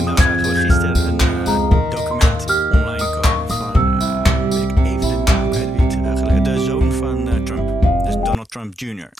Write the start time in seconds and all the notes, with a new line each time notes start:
Already playing: F2 F3 G#3 C4 G#4
0.07 D#6
0.18 F2 F3 G#6, kick, clap
0.44 G#4, tambourine
0.55 G6 G#6
0.69 F2 F6, kick
0.95 D#2 C4, tambourine
1.20 F3, kick, clap
1.46 C#2 G#3 A#5, tambourine
1.71 D#2 D#3, kick
1.97 D#4, tambourine
2.11 C6
2.22 D#2 A#3, kick, clap
2.48 G4 F6, tambourine
2.73 D#2 D#3, kick
2.99 D#4 D#6, tambourine
3.24 A#3 C#6, kick, clap
3.49 A#1 A#3 D#6, tambourine
3.75 C2 C3 E6, kick
4.00 E4, tambourine
4.25 C2 G3, kick, clap
4.51 G4, tambourine
4.77 C3, kick
5.02 A#1 E4, tambourine
5.27 G3, kick, clap
5.53 A#1 C4, tambourine
5.79 C2 C3, kick
6.05 E4
6.30 C2 G3, kick
6.56 G4
6.81 C3, kick
7.31 G3, kick
7.57 G1 E4
7.82 F1 F2 F5, kick
8.08 G#3
8.23 G5